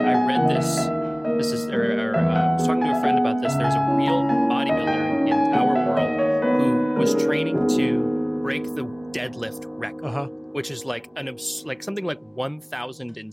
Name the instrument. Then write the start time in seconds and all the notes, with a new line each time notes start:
grand piano
Already playing: B3 G#4
0.04 F#5
0.14 G#5
0.35 C#2 E3 A#3 A#4 F#5
0.45 D#5
0.55 E5
0.77 D#2 E5
1.25 A#3 A#4 D#5
1.73 G3 A#3 A#4
2.14 E2 E5
2.36 F#5
2.59 B3 G#4
2.81 G#5
2.93 E5
3.03 G#3 B3 G#4 F#5
3.45 C#2 E5
3.64 G#5
3.88 C#4 E4
4.08 A#5
4.29 A#3 C#4 E4 G#5
4.69 D#2 D#5
4.87 G5
5.10 C#4 D#4
5.31 G#5
5.53 G#1 G#3 B3 D#4 F#5
5.75 E5
5.86 C#5
5.97 D#2 D#5
6.18 C#5
6.42 B3 D#4 B4
6.96 D#2 G3 C#4 D#4 A#4
7.07 G#4
7.15 A#4
7.54 G#1 D#2 G#3 B3 D#4 G#4